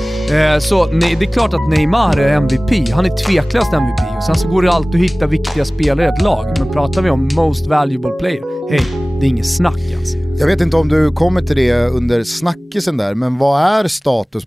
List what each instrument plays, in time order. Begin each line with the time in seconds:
Already playing: fingered electric bass A1, fm electric piano A3 F#4 B4 C#5
0.28 closed hi-hat
0.64 closed hi-hat
1.01 clap, closed hi-hat
1.39 fingered electric bass C#2, closed hi-hat
1.58 fm electric piano B5
1.76 fingered electric bass A1, fm electric piano G#5, kick, closed hi-hat
1.94 fm electric piano F#5
2.07 fm electric piano G#3 F#4
2.13 fingered electric bass G#1, fm electric piano A4 C5, kick, closed hi-hat
2.19 fm electric piano E5
2.50 closed hi-hat
2.86 closed hi-hat
3.23 clap, closed hi-hat
3.61 fingered electric bass A1, fm electric piano G#5 C6, closed hi-hat
3.79 fm electric piano G#5
3.98 fingered electric bass G1, fm electric piano E5 F#5, kick, closed hi-hat
4.15 fm electric piano G#5
4.28 fm electric piano F#3 E4
4.34 fingered electric bass F#1, fm electric piano G#4, kick, closed hi-hat
4.40 fm electric piano A4
4.72 closed hi-hat
5.08 closed hi-hat
5.45 clap, closed hi-hat
5.83 fingered electric bass G#1, closed hi-hat
6.01 fm electric piano F#5
6.20 fingered electric bass F1, fm electric piano E5, kick, closed hi-hat
6.39 fm electric piano C#5
6.51 fm electric piano E3 C#4
6.56 fingered electric bass E1, fm electric piano F#4, kick, closed hi-hat
6.63 fm electric piano G4
6.69 fm electric piano G#4
6.93 closed hi-hat
7.30 closed hi-hat
8.05 fm electric piano C#5
8.43 fm electric piano B4
8.62 fm electric piano F#4
8.70 fm electric piano E3
8.77 fingered electric bass E1, fm electric piano C#4, kick, clap
8.82 fm electric piano F#4, snare
8.92 fm electric piano G#4